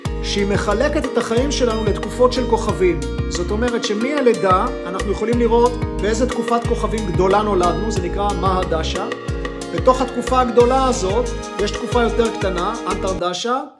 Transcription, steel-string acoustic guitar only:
X:1
M:4/4
L:1/8
Q:1/4=91
K:Ab
V:1 name="Steel-string acoustic guitar"
A, B E B B, e B e | B, B F B C =d B d | A, E B, E B, A E A | B,, D A, D F, F D F |
A, B, A E B, E A B, |]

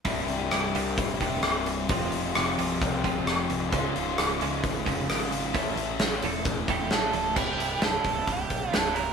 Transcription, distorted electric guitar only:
X:1
M:4/4
L:1/8
Q:1/4=131
K:F
V:1 name="Distorted electric guitar" clef=bass
[C,,G,,C,G,E]8 | [F,,C,F,_A,CF]8 | [_D,,_A,,_D,F,F]8 | [A,,E,A,^CEA]8 |
z8 |]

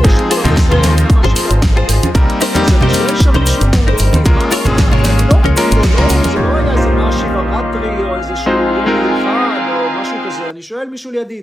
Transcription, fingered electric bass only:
X:1
M:4/4
L:1/16
Q:"Swing 16ths" 1/4=114
K:Ab
V:1 name="Fingered electric bass" clef=bass
A,,, z2 E,,4 z2 A,,, z A,,,2 z A,,, z | C,, z8 C,, z G,,,2 z G,,, E,, | D,, z2 A,,,4 z2 D,, z A,,, z D,, D,, z | z16 |
z16 |]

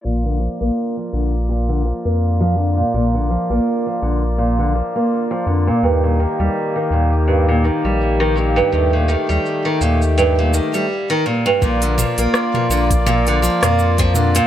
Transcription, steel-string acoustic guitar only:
X:1
M:4/4
L:1/16
Q:"Swing 16ths" 1/4=83
K:Bb
V:1 name="Steel-string acoustic guitar" clef=bass
B,, D, F, B,2 F, D, z B,, D, F, B,2 F, D, B,, | B,, D, F, B,2 F, D, z B,, D, F, B,2 F, D, B,, | G,, B,, E, G,2 E, B,, z G,, B,, E, G,2 E, B,, G,, | G,, B,, E, G,2 E, B,, z G,, B,, E, G,2 E, B,, G,, |
B,, D, F, B,2 F, D, z B,, D, F, B,2 F, D, B,, |]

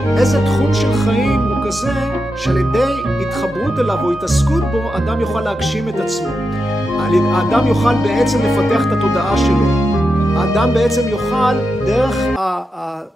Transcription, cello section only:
X:1
M:2/4
L:1/8
Q:1/4=98
K:Ab
V:1 name="Cello section" clef=bass
G,,2 A,,2 | C,2 B,,2 | C,2 B,,2 | A,,2 D,,2 |
E,,2 E,,2 | C2 A,2 | C B, C D | C A, B, A, |
G,3 z | z2 C2 |]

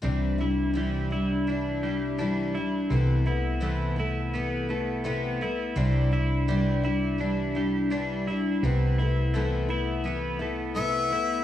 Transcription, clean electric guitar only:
X:1
M:4/4
L:1/8
Q:1/4=84
K:C
V:1 name="Clean electric guitar"
C, E G, E D G, D E | C, E A, E B, A, B, E | C, E G, E D G, D E | C, E A, E B, A, B, E |]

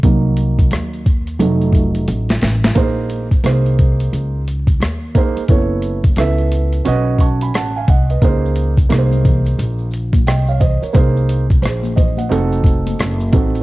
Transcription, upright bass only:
X:1
M:4/4
L:1/16
Q:"Swing 16ths" 1/4=88
K:Dblyd
V:1 name="Upright bass" clef=bass
C,,4 E,,4 F,,,4 =A,,,2 A,,,2 | B,,,4 C,,4 D,,4 E,,3 z | _G,,,4 D,,4 =B,,,4 =A,,,2 C,,2 | D,,4 C,,4 B,,,4 C,,3 z |
C,,4 B,,,4 F,,,4 _G,,,2 =A,,,2 |]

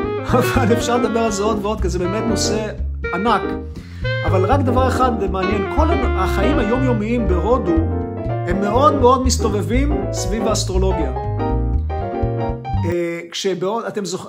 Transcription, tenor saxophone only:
X:1
M:4/4
L:1/16
Q:"Swing" 1/4=241
K:Eb
V:1 name="Tenor saxophone"
A2 C2 E2 _G2 F2 E2 D2 C2 | _D6 z8 z2 | _F4 D4 z8 | B4 G4 z8 |
c4 A4 z8 | z6 _G2 =G2 F2 _F2 G2 | F6 E2 D6- D z | [K:Cm] z16 |
z16 | z16 | z16 | z16 |
z16 |]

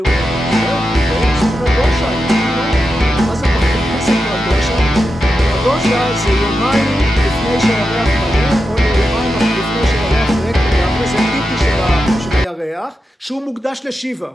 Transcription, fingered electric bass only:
X:1
M:4/4
L:1/8
Q:"Swing" 1/4=135
K:Emix
V:1 name="Fingered electric bass" clef=bass
E,,,2 A,,,2 E,,, D,, E,,, E,,, | E,,,2 A,,,2 E,,, D,, E,,, E,,, | E,,,2 A,,,2 E,,, D,, E,,, E,,, | E,,,2 A,,,2 A,,,2 =G,,, A,,, |
E,,,2 A,,,2 E,,, D,, E,,, E,,, | E,,,2 A,,,2 E,,, D,, E,,, E,,, | E,,,2 A,,,2 E,,, D,, E,,, E,,, |]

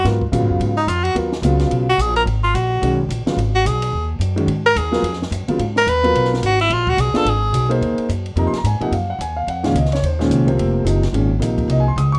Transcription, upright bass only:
X:1
M:4/4
L:1/8
Q:"Swing" 1/4=216
K:G#dor
V:1 name="Upright bass" clef=bass
G,,2 (3A,, G,, F,, G,,2 E,,2 | D,,2 C,,2 B,,,2 A,,,2 | G,,,2 A,,,2 B,,,2 A,,, z | G,,,2 B,,,2 D,,2 F,,2 |
G,,2 D,,2 E,,2 F,, z | G,,2 D,,2 B,,,2 G,,,2 | A,,,2 B,,, z G,,,2 B,,,2 | [K:Ebdor] E,, z G,,2 F,, z A,, z |
G,,2 E,,2 F,,2 D,,2 | E,,2 C,,2 F,,,2 G,,,2 | A,,,2 B,,,2 C,,2 D,,2 |]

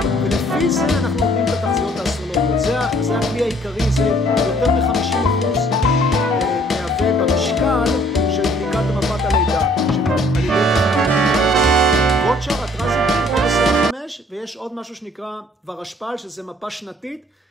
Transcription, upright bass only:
X:1
M:4/4
L:1/8
Q:"Swing" 1/4=207
K:D
V:1 name="Upright bass" clef=bass
A,,,2 E,,2 D,,2 F,,2 | [K:G] G,,2 F,,2 E,,2 D,,2 | C,,2 _B,,,2 A,,,2 ^G,,,2 | _B,,,2 C,,2 A,,,2 B,,,2 |
D,,2 =F,,2 G,,2 B,,2 | C,2 A,,2 G,, z D,,2 | F,,2 E,,2 B,,,2 ^D,,2 | E,,2 D,,2 C,,2 B,,,2 |
D,,2 F,,2 A,,2 C,2 | [K:Glyd] A,,2 F,,2 C,,2 A,,,2 | D,,2 =C,,2 B,,,2 A,,,2 | G,,,2 A,,,2 _B,,,2 D,,2 |]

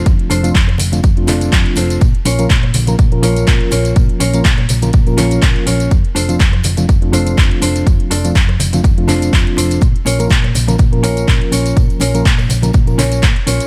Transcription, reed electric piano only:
X:1
M:4/4
L:1/16
Q:"Swing 16ths" 1/4=123
K:Bblyd
V:1 name="Reed electric piano"
[F,A,CDF]3 [F,A,CDF] z3 [F,A,CDF] z [F,A,CDF] [F,A,CDF]6 | z3 [F,B,_DFB] z3 [F,B,DFB] z [F,B,DFB] [F,B,DFB]6- | [F,B,_DFB]3 [F,B,DFB] z3 [F,B,DFB] z [F,B,DFB] [F,B,DFB]6 | z3 [F,A,CDF] z3 [F,A,CDF] z [F,A,CDF] [F,A,CDF]6- |
[F,A,CDF]3 [F,A,CDF] z3 [F,A,CDF] z [F,A,CDF] [F,A,CDF]6 | z3 [F,B,_DFB] z3 [F,B,DFB] z [F,B,DFB] [F,B,DFB]6- | [F,B,_DFB]3 [F,B,DFB] z3 [F,B,DFB] z [F,B,DFB] z6 |]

